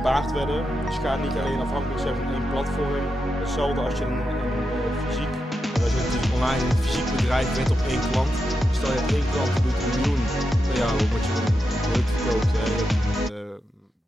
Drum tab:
CC |----------------|----------------|----------------|x---------------|
HH |----------------|----------------|----------------|x-oxxxoxxxoxxxox|
SH |----------------|----------------|----------------|xx-xxx-xxx-xxx-x|
SD |----------------|----------------|--------------oo|----o-----o-or--|
BD |----------------|----------------|----------------|o---o---o---o---|

CC |----------------|----------------|----------------|
HH |x-oxxxoxxxoxxxox|x-oxxxoxxxoxxxox|x-oxxxoxxxoxxxox|
SH |xx-xxx-xxx-xxx-x|xx-xxx-xxx-xxx-x|xx-xxx-xxx-xxx-x|
SD |----o-----o-o---|----o-----o-or--|----o--r--o-o---|
BD |o---o---o---o---|o---o---o---o---|o---o---o---o---|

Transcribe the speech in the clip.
paard werden. Dus ga niet alleen afhankelijk zijn van één platform. Dat is hetzelfde als je in een, in een uh, wij zijn natuurlijk online in een fysiek bedrijf, wet op één klant. Dus stel je hebt één klant die doet een miljoen per jou omdat je een, product verkoopt. Hè. Je hebt het, uh,